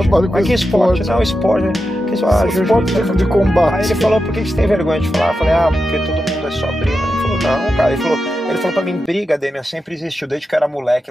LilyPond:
<<
  \new Staff \with { instrumentName = "Synth bell" } { \time 4/4 \key gis \minor \tempo 4 = 106 dis''8 r2. r8 | r1 | cis''2~ cis''8 r4. | r2 r8 dis''16 fis''4~ fis''16 | }
  \new Staff \with { instrumentName = "Electric slide guitar" } { \time 4/4 \key gis \minor r4. b'8 cis''4 b'4 | ais'2 gis'4. r8 | r4 ais'4 dis''2 | cis''4 gis'4 ais'4. r8 | }
  \new Staff \with { instrumentName = "Clean electric guitar" } { \time 4/4 \key gis \minor fis8 b8 dis'8 gis'8 b8 dis'8 gis'8 dis'8 | fis8 b8 dis'8 gis'8 b8 dis'8 gis'8 dis'8 | ais8 ais8 dis'8 g'8 ais8 dis'8 g'8 dis'8 | ais8 ais8 cis'8 fis'8 ais8 cis'8 fis'8 cis'8 | }
  \new Staff \with { instrumentName = "Ambient pad" } { \time 4/4 \key gis \minor << { <gis b fis' ais''>1~ | <gis b fis' ais''>1 | <ais g'>1 | <ais cis' fis'>1 | } \\ { dis'1~ | dis'1~ | dis'1 | r1 | } >> }
  \new Staff \with { instrumentName = "Picked electric bass" } { \clef bass \time 4/4 \key gis \minor gis,,8. ais,,8 r16 fis,,8 gis,,4. fis,,8 | gis,,8. ais,,8 r16 b,,8 gis,,4 fis,,8 cis,8 | dis,8. eis,8 r16 dis,8 dis,4. dis,,8 | fis,,8. gis,,8 r16 ais,,8 r2 | }
  \new DrumStaff \with { instrumentName = "Drums" } \drummode { \time 4/4 <bd tomfh>8. tomfh16 sn8 bd8 <bd tomfh>8. tomfh16 sn4 | <bd tomfh>8. tomfh16 sn8 bd8 <bd tomfh>8. tomfh16 sn4 | <bd tomfh>8. tomfh16 sn8 bd8 <bd tomfh>8. tomfh16 sn4 | <bd tomfh>8. tomfh16 sn8 <bd tomfh>8 r4 r4 | }
>>